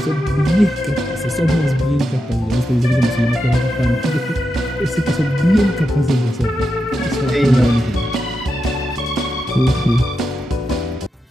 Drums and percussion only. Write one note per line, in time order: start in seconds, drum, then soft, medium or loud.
0.27 kick medium
0.27 closed hi-hat medium
0.45 kick medium
0.45 snare medium
0.45 closed hi-hat medium
0.76 closed hi-hat medium
0.86 closed hi-hat medium
0.96 snare loud
0.96 closed hi-hat medium
1.29 closed hi-hat medium
1.48 kick loud
1.48 snare loud
1.48 closed hi-hat loud
1.79 kick medium
1.79 closed hi-hat medium
1.99 snare loud
1.99 closed hi-hat medium
2.32 kick loud
2.32 closed hi-hat medium
2.50 kick medium
2.50 snare medium
2.50 closed hi-hat medium
2.82 closed hi-hat medium
2.92 closed hi-hat soft
3.02 snare loud
3.02 closed hi-hat medium
3.33 closed hi-hat medium
3.52 kick loud
3.52 snare loud
3.52 closed hi-hat loud
3.83 kick loud
3.83 closed hi-hat medium
4.03 snare loud
4.03 closed hi-hat medium
4.36 kick loud
4.36 closed hi-hat medium
4.54 kick medium
4.54 snare medium
4.54 closed hi-hat medium
4.86 closed hi-hat medium
4.96 closed hi-hat medium
5.06 snare loud
5.06 closed hi-hat medium
5.38 closed hi-hat medium
5.57 kick loud
5.57 snare loud
5.57 closed hi-hat loud
5.88 kick loud
5.88 closed hi-hat medium
6.08 snare loud
6.08 closed hi-hat medium
6.25 snare soft
6.40 kick medium
6.40 closed hi-hat medium
6.59 kick medium
6.59 snare medium
6.92 snare medium
7.02 snare medium
7.12 snare medium
7.27 snare medium
7.44 snare loud
7.53 snare medium
7.62 kick loud
7.62 snare loud
7.62 crash loud
7.78 closed hi-hat medium
7.94 kick loud
7.94 closed hi-hat medium
8.13 snare loud
8.13 closed hi-hat medium
8.30 snare soft
8.45 kick medium
8.45 closed hi-hat medium
8.63 kick medium
8.63 snare medium
8.63 closed hi-hat medium
8.95 closed hi-hat medium
9.06 closed hi-hat medium
9.16 snare loud
9.16 closed hi-hat medium
9.47 closed hi-hat medium
9.67 kick loud
9.67 snare loud
9.67 closed hi-hat loud
9.98 kick loud
9.98 closed hi-hat medium
10.18 snare loud
10.18 closed hi-hat medium
10.51 kick medium
10.51 closed hi-hat medium
10.69 kick medium
10.69 snare medium
10.69 closed hi-hat medium
11.01 closed hi-hat medium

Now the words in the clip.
Son bien capaces, somos bien capaces. Ya me estoy diciendo como si yo no fuera un fan. Sé que son bien capaces de hacerlo. Y se va a poner buenísimo. Uh, sí.